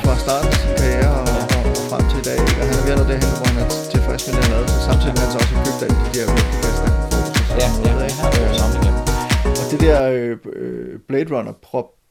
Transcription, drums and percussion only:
0.04 kick, closed hi-hat, crash, ride, tambourine, cabasa
0.19 cabasa
0.29 snare, open hi-hat, ride, tambourine, cabasa
0.43 closed hi-hat, cabasa
0.53 kick, snare, clap, closed hi-hat, ride, tambourine, cabasa
0.68 cabasa
0.77 kick, open hi-hat, ride, tambourine, cabasa
0.91 closed hi-hat, cabasa
1.02 kick, closed hi-hat, ride, tambourine, cabasa
1.17 cabasa
1.26 snare, open hi-hat, ride, tambourine, cabasa
1.40 closed hi-hat, cabasa
1.51 kick, snare, clap, closed hi-hat, ride, tambourine, cabasa
1.65 snare, cabasa
1.74 open hi-hat, ride, tambourine, cabasa
1.89 closed hi-hat, cabasa
1.99 kick, closed hi-hat, ride, tambourine, cabasa
2.13 snare, cabasa
2.24 open hi-hat, ride, tambourine, cabasa
2.37 closed hi-hat, cabasa
2.48 kick, snare, clap, closed hi-hat, ride, tambourine, cabasa
2.62 open hi-hat, cabasa
2.73 open hi-hat, ride, tambourine, cabasa
2.87 closed hi-hat, cabasa
2.97 kick, closed hi-hat, ride, tambourine, cabasa
3.12 cabasa
3.21 open hi-hat, ride, tambourine, cabasa
3.35 closed hi-hat, cabasa
3.46 kick, snare, clap, closed hi-hat, ride, tambourine, cabasa
3.59 closed hi-hat, cabasa
3.70 snare, open hi-hat, ride, tambourine, cabasa
3.84 closed hi-hat, cabasa
3.94 kick, closed hi-hat, ride, tambourine, cabasa
4.09 cabasa
4.19 snare, open hi-hat, ride, tambourine, cabasa
4.33 closed hi-hat, cabasa
4.43 kick, snare, clap, closed hi-hat, ride, tambourine, cabasa
4.58 cabasa
4.68 kick, open hi-hat, ride, tambourine, cabasa
4.82 closed hi-hat, cabasa
4.92 kick, closed hi-hat, ride, tambourine, cabasa
5.07 cabasa
5.16 snare, open hi-hat, ride, tambourine, cabasa
5.30 closed hi-hat, cabasa
5.41 kick, snare, clap, closed hi-hat, ride, tambourine, cabasa
5.55 snare, cabasa
5.64 open hi-hat, ride, tambourine, cabasa
5.79 closed hi-hat, cabasa
5.89 kick, closed hi-hat, ride, tambourine, cabasa
6.04 snare, cabasa
6.14 open hi-hat, ride, tambourine, cabasa
6.28 closed hi-hat, cabasa
6.38 kick, snare, clap, closed hi-hat, ride, tambourine, cabasa
6.52 open hi-hat, cabasa
6.63 open hi-hat, ride, tambourine, cabasa
6.77 closed hi-hat, cabasa
6.87 kick, closed hi-hat, ride, tambourine, cabasa
7.02 cabasa
7.11 open hi-hat, ride, tambourine, cabasa
7.25 closed hi-hat, cabasa
7.35 kick, snare, clap, closed hi-hat, ride, tambourine, cabasa
7.50 closed hi-hat, cabasa
7.60 snare, open hi-hat, ride, tambourine, cabasa
7.74 closed hi-hat, cabasa
7.85 kick, closed hi-hat, ride, tambourine, cabasa
7.99 cabasa
8.09 snare, open hi-hat, ride, tambourine, cabasa
8.23 closed hi-hat, cabasa
8.33 kick, snare, clap, closed hi-hat, ride, tambourine, cabasa
8.48 cabasa
8.58 kick, open hi-hat, ride, tambourine, cabasa
8.72 closed hi-hat, cabasa
8.82 kick, closed hi-hat, ride, tambourine, cabasa
8.97 cabasa
9.07 snare, open hi-hat, ride, tambourine, cabasa
9.21 closed hi-hat, cabasa
9.30 kick, snare, clap, closed hi-hat, ride, tambourine, cabasa
9.46 snare, cabasa
9.55 open hi-hat, ride, tambourine, cabasa
9.69 closed hi-hat, cabasa
9.80 kick, closed hi-hat, ride, tambourine, cabasa
9.94 snare, cabasa

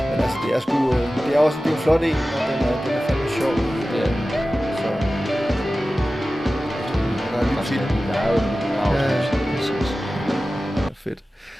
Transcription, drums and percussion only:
0.19 kick, snare, open hi-hat
0.68 snare, open hi-hat
0.92 kick
1.17 snare, open hi-hat
1.65 snare, open hi-hat
1.89 kick
2.13 kick, crash
2.36 ride
2.60 kick, snare, ride
2.85 ride
3.08 kick, ride
3.33 ride
3.57 kick, snare, ride
3.81 ride
4.05 kick, ride
4.29 ride
4.53 kick, snare, ride
4.77 ride
5.01 kick, ride
5.25 ride
5.49 kick, snare, ride
5.74 ride
5.98 kick, crash
6.22 ride
6.45 kick, snare, ride
6.70 ride
6.94 kick, ride
7.18 ride
7.41 kick, snare, ride
7.66 ride
7.90 kick, ride
8.14 ride
8.37 kick, snare, ride
8.61 ride
8.85 kick, ride
9.09 ride
9.33 kick, snare, ride
9.57 ride
9.81 kick, snare, crash
10.28 snare, open hi-hat
10.77 kick, snare, open hi-hat

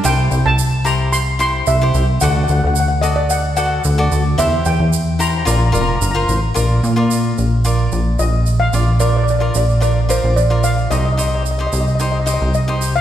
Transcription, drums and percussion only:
0.04 shaker
0.31 shaker
0.58 shaker
0.86 shaker
1.13 shaker
1.40 shaker
1.67 shaker
1.94 shaker
2.20 shaker
2.48 shaker
2.76 shaker
3.03 shaker
3.30 shaker
3.57 shaker
3.84 shaker
4.12 shaker
4.39 shaker
4.65 shaker
4.93 shaker
5.20 shaker
5.47 shaker
5.74 shaker
6.02 shaker
6.29 shaker
6.56 shaker
6.84 shaker
7.11 shaker
7.38 shaker
7.65 shaker
7.92 shaker
8.19 shaker
8.46 shaker
8.73 shaker
9.00 shaker
9.28 shaker
9.54 shaker
9.70 shaker
9.82 shaker
10.10 shaker
10.37 shaker
10.64 shaker
10.78 shaker
10.91 shaker
11.19 shaker
11.46 shaker
11.73 shaker
11.87 shaker
11.99 shaker
12.27 shaker
12.54 shaker
12.81 shaker
12.96 shaker

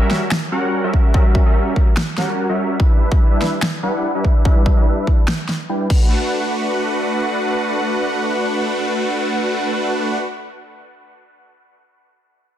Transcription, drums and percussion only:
0.11 snare
0.31 finger snap, snare
0.94 kick
1.14 kick
1.35 kick
1.76 kick
1.97 finger snap, snare
2.18 snare
2.80 kick
3.12 kick
3.42 snare
3.62 finger snap, snare
4.25 kick
4.45 kick
4.66 kick
5.07 kick
5.28 finger snap, snare
5.49 snare
5.90 kick, crash

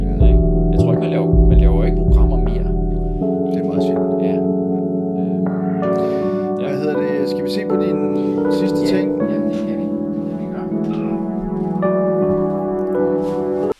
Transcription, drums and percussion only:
0.21 kick, closed hi-hat
0.58 closed hi-hat
0.96 finger snap
1.33 kick, closed hi-hat
1.52 kick
1.71 closed hi-hat
2.08 kick, closed hi-hat
2.45 finger snap, closed hi-hat
2.83 closed hi-hat
3.20 closed hi-hat
3.58 closed hi-hat
3.96 finger snap
4.33 closed hi-hat
4.71 closed hi-hat
5.08 closed hi-hat
5.45 finger snap, closed hi-hat
5.83 closed hi-hat

